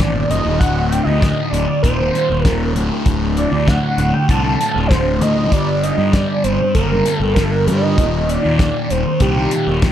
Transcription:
0.00 fingered electric bass A1, distorted electric guitar D#2 A#2 D#3, analog synth lead D5, snare, closed hi-hat
0.14 fingered electric bass G1
0.30 fingered electric bass F#1, distorted electric guitar D#2 A#2 D#3, analog synth lead D#5, closed hi-hat
0.45 fingered electric bass D#1, distorted electric guitar A#2 D#3
0.60 fingered electric bass D1, distorted electric guitar D2 A2 D3, analog synth lead F#5, kick, closed hi-hat
0.90 analog synth lead G5, closed hi-hat
1.03 fingered electric bass D2, analog synth lead D#5
1.08 distorted electric guitar A2 D3
1.21 distorted electric guitar D2 A2 D3, kick, snare, closed hi-hat
1.50 fingered electric bass D1, analog synth lead D5
1.54 closed hi-hat
1.68 muted distorted electric guitar stroke
1.83 fingered electric bass D#1, distorted electric guitar D#2 A#2 D#3, analog synth lead C5, kick, closed hi-hat
1.99 distorted electric guitar A#2 D#3
2.15 distorted electric guitar D#2 A#2 D#3, closed hi-hat
2.30 fingered electric bass D#1, muted distorted electric guitar stroke
2.45 distorted electric guitar D#2 A#2 D#3, analog synth lead A#4, kick, snare, closed hi-hat
2.76 fingered electric bass D1, distorted electric guitar D2 A2 D3, closed hi-hat
2.90 distorted electric guitar A2 D3
3.05 fingered electric bass D1, distorted electric guitar D2 A2 D3, kick, closed hi-hat
3.37 analog synth lead D5, closed hi-hat
3.52 fingered electric bass D2, distorted electric guitar A2 D3
3.67 distorted electric guitar D2 A2 D3, analog synth lead F#5, kick, snare, closed hi-hat
3.98 fingered electric bass D1, closed hi-hat
4.13 analog synth lead G5, muted distorted electric guitar stroke
4.28 fingered electric bass C2, distorted electric guitar D2 A2 D3, analog synth lead A5, kick, closed hi-hat
4.43 distorted electric guitar A2 D3
4.59 distorted electric guitar D2 A2 D3, closed hi-hat
4.74 fingered electric bass D1, muted distorted electric guitar stroke
4.87 distorted electric guitar D2 A2, analog synth lead C5, kick
4.91 distorted electric guitar D3, snare, closed hi-hat
5.19 distorted electric guitar D2 A2 D3, fingered electric bass D2, analog synth lead D#5, closed hi-hat
5.36 distorted electric guitar A2 D3
5.51 fingered electric bass G1, distorted electric guitar G2 D3 G3, analog synth lead D5, kick, closed hi-hat
5.83 analog synth lead D#5, closed hi-hat
5.97 fingered electric bass G2, distorted electric guitar D3 G3
6.13 distorted electric guitar G2 D3 G3, analog synth lead D5, kick, snare, closed hi-hat
6.43 fingered electric bass G1, analog synth lead C5, closed hi-hat
6.61 muted distorted electric guitar stroke
6.75 fingered electric bass F#1, distorted electric guitar G2 D3 G3, analog synth lead A#4, kick, closed hi-hat
6.92 distorted electric guitar D3 G3
7.06 distorted electric guitar G2 D3 G3, closed hi-hat
7.16 fingered electric bass G1, analog synth lead A4
7.22 muted distorted electric guitar stroke
7.35 distorted electric guitar G2 D3, analog synth lead A#4, kick, snare, closed hi-hat
7.39 distorted electric guitar G3
7.43 analog synth lead A4
7.51 analog synth lead A#4
7.67 fingered electric bass G2, distorted electric guitar G2 D3 G3, analog synth lead D#5, closed hi-hat
7.82 distorted electric guitar D3 G3
7.98 fingered electric bass D#1, distorted electric guitar D#2 A#2 D#3, kick, closed hi-hat
8.29 analog synth lead D5, closed hi-hat
8.43 fingered electric bass D#2, distorted electric guitar A#2 D#3
8.59 distorted electric guitar D#2 A#2 D#3, kick, snare, closed hi-hat
8.90 fingered electric bass D#1, analog synth lead C5, closed hi-hat
9.05 muted distorted electric guitar stroke
9.20 fingered electric bass C2, distorted electric guitar D#2 A#2 D#3, analog synth lead G4, kick, closed hi-hat
9.36 distorted electric guitar A#2 D#3
9.51 distorted electric guitar D#2 A#2 D#3, closed hi-hat
9.67 fingered electric bass D#1, muted distorted electric guitar stroke
9.82 distorted electric guitar D#2 A#2 D#3, kick, snare, closed hi-hat

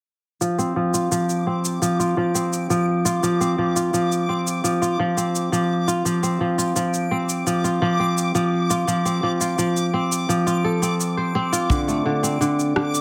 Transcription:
0.41 kora F3, synth texture D6, cabasa
0.58 kora C4, cabasa
0.76 kora F3
0.94 kora F4, cabasa
1.12 kora F3, cabasa
1.29 cabasa
1.47 kora C4
1.65 cabasa
1.82 kora F3, cabasa
2.00 kora F4, cabasa
2.17 kora F3
2.35 kora C4, cabasa
2.53 cabasa
2.70 kora F3, cabasa
3.05 kora F4, cabasa
3.23 kora F3, cabasa
3.41 kora C4, cabasa
3.58 kora F3
3.76 kora F4, cabasa
3.94 kora F3, cabasa
4.12 cabasa
4.29 kora C4
4.47 cabasa
4.64 kora F3, cabasa
4.82 kora F4, cabasa
4.99 kora F3
5.17 kora C4, cabasa
5.35 cabasa
5.52 kora F3, cabasa
5.88 kora F4, cabasa
6.05 kora F3, cabasa
6.23 kora C4, cabasa
6.41 kora F3
6.58 kora F4, cabasa
6.76 kora F3, cabasa
6.94 cabasa
7.11 kora C4
7.29 cabasa
7.47 kora F3, cabasa
7.64 kora F4, cabasa
7.82 kora F3
8.00 kora C4
8.18 cabasa
8.35 kora F3, cabasa
8.70 kora F4, cabasa
8.88 kora F3, cabasa
9.05 kora C4, cabasa
9.23 kora F3
9.41 kora F4, cabasa
9.58 kora F3, cabasa
9.77 cabasa
9.94 kora C4
10.12 cabasa
10.29 kora F3, cabasa
10.47 kora F4, cabasa
10.64 kora A4
10.82 kora C4, cabasa
11.00 cabasa
11.17 kora C5
11.35 kora C4
11.53 kora F4, cabasa
11.70 kora D3, kick, cabasa
11.88 kora A3, cabasa
12.06 kora D3
12.23 kora C4, cabasa
12.41 kora D3, cabasa
12.59 cabasa
12.76 kora D3, cross-stick
12.94 cabasa

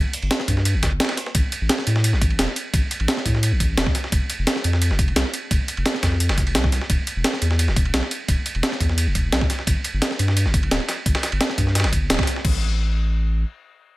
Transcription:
0.13 closed hi-hat, ride
0.22 sub bass G1, ride
0.31 snare, closed hi-hat, ride
0.40 snare
0.48 sub bass G2, kick, closed hi-hat, ride
0.57 snare
0.65 closed hi-hat, ride
0.74 sub bass G1
0.83 kick, snare, closed hi-hat, ride
1.00 snare, closed hi-hat, ride
1.05 snare, ride
1.09 snare, ride
1.17 snare, closed hi-hat, ride
1.26 snare
1.35 sub bass A1, kick, closed hi-hat, ride
1.52 closed hi-hat, ride
1.61 sub bass A1
1.69 snare, closed hi-hat, ride
1.78 snare
1.87 sub bass A2, closed hi-hat, ride
1.96 snare
2.04 closed hi-hat, ride
2.13 sub bass A1, snare
2.21 kick, closed hi-hat, ride
2.30 ride
2.39 sub bass E1, snare, closed hi-hat, ride
2.48 snare
2.56 closed hi-hat, ride
2.73 sub bass A1, kick, closed hi-hat, ride
2.91 closed hi-hat, ride
3.00 sub bass A1, ride
3.08 snare, closed hi-hat, ride
3.17 snare
3.25 sub bass A2, kick, closed hi-hat, ride
3.35 snare
3.43 closed hi-hat, ride
3.52 sub bass A1
3.60 kick, closed hi-hat, ride
3.77 sub bass E1, snare, closed hi-hat, ride
3.87 kick, snare
3.95 snare, closed hi-hat, ride
4.04 snare
4.12 sub bass F1, kick, closed hi-hat, ride
4.30 closed hi-hat, ride
4.39 sub bass F1
4.47 snare, closed hi-hat, ride
4.56 snare
4.64 sub bass F2, closed hi-hat, ride
4.73 snare
4.82 closed hi-hat, ride
4.90 sub bass F1, snare
4.99 kick, closed hi-hat, ride
5.08 ride
5.16 sub bass C2, snare, closed hi-hat, ride
5.25 snare
5.34 closed hi-hat, ride
5.51 sub bass F1, kick, closed hi-hat, ride
5.68 closed hi-hat, ride
5.77 sub bass F1, ride
5.86 snare, closed hi-hat, ride
5.95 snare
6.03 sub bass F2, kick, snare, closed hi-hat, ride
6.12 snare
6.20 closed hi-hat, ride
6.29 sub bass F1, snare, ride
6.38 kick, snare, closed hi-hat
6.47 ride
6.55 sub bass C2, snare, closed hi-hat, ride
6.64 kick, snare
6.72 snare, closed hi-hat, ride
6.81 snare
6.90 sub bass E1, kick, closed hi-hat, ride
7.07 closed hi-hat, ride
7.16 sub bass E1
7.24 snare, closed hi-hat, ride
7.33 snare
7.42 sub bass E2, closed hi-hat, ride
7.51 snare
7.59 closed hi-hat, ride
7.68 sub bass E1, snare
7.76 kick, closed hi-hat, ride
7.85 ride
7.94 sub bass B1, snare, closed hi-hat, ride
8.03 snare
8.11 closed hi-hat, ride
8.28 sub bass E1, kick, closed hi-hat, ride
8.46 closed hi-hat, ride
8.55 sub bass E1, ride
8.63 snare, closed hi-hat, ride
8.72 snare
8.80 sub bass E2, kick, closed hi-hat, ride
8.89 snare
8.98 closed hi-hat, ride
9.07 sub bass E1
9.15 kick, closed hi-hat, ride
9.32 sub bass B1, snare, closed hi-hat, ride
9.41 kick, snare
9.50 snare, closed hi-hat, ride
9.59 snare
9.67 sub bass G1, kick, closed hi-hat, ride
9.84 closed hi-hat, ride
9.93 sub bass G1
10.02 snare, closed hi-hat, ride
10.11 snare
10.19 sub bass G2, closed hi-hat, ride
10.28 snare
10.37 closed hi-hat, ride
10.45 sub bass G1, snare
10.54 kick, closed hi-hat, ride
10.63 ride
10.71 sub bass D1, snare, closed hi-hat, ride
10.80 snare
10.89 snare, closed hi-hat, ride
11.06 sub bass G1, kick, closed hi-hat, ride
11.15 snare, ride
11.23 snare, closed hi-hat, ride
11.32 sub bass G1, ride
11.41 snare, closed hi-hat, ride
11.50 snare
11.58 sub bass G2, kick, closed hi-hat, ride
11.67 snare
11.75 snare, closed hi-hat, ride
11.80 snare, ride
11.84 sub bass G1, snare, ride
11.93 kick, closed hi-hat, ride
12.10 sub bass D1, snare, closed hi-hat, ride
12.14 snare, ride
12.19 kick, snare, ride
12.23 snare, ride
12.27 snare, closed hi-hat, ride
12.36 snare
12.45 sub bass A1, kick, crash

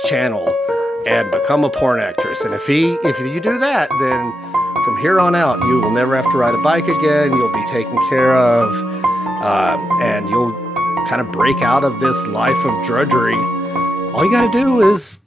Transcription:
0.04 grand piano C#5
0.47 grand piano C#5
0.69 grand piano A#4
1.11 grand piano C5
1.32 grand piano C#5
1.76 grand piano D#5
2.18 grand piano C5
2.40 grand piano A4
2.83 grand piano A#4
3.05 grand piano C5
3.47 grand piano C5
3.90 ambient pad F3 C#4 A#4 C#5, grand piano C#6
4.11 grand piano A#5
4.54 grand piano C6
4.76 grand piano C#6
5.19 grand piano D#6
5.62 grand piano C#6
5.83 grand piano A#5
6.25 grand piano C6
6.47 grand piano C#6
6.90 grand piano C#6
7.33 ambient pad F#3 D#4, grand piano C#6
7.54 grand piano A#5
7.97 grand piano C6
8.18 grand piano C#6
8.61 grand piano D#6
9.04 ambient pad F3 A4 C5, grand piano C6
9.26 grand piano A5
9.69 grand piano A#5
9.90 grand piano C6
10.32 grand piano C6
10.76 ambient pad C#4 A#4 C#5, grand piano C#6
10.97 grand piano A#5
11.40 grand piano C6
11.62 grand piano C#6
12.04 grand piano D#6
12.47 grand piano C#6
12.69 grand piano A#5
13.11 grand piano C6
13.33 grand piano C#6
13.76 grand piano C#6
14.18 ambient pad F#3 D#4 A#4, grand piano C#6
14.40 grand piano A#5
14.83 grand piano C6

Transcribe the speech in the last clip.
channel and become a porn actress. And if he, if you do that, then from here on out, you will never have to ride a bike again. You'll be taken care of, um, and you'll kind of break out of this life of drudgery. All you got to do is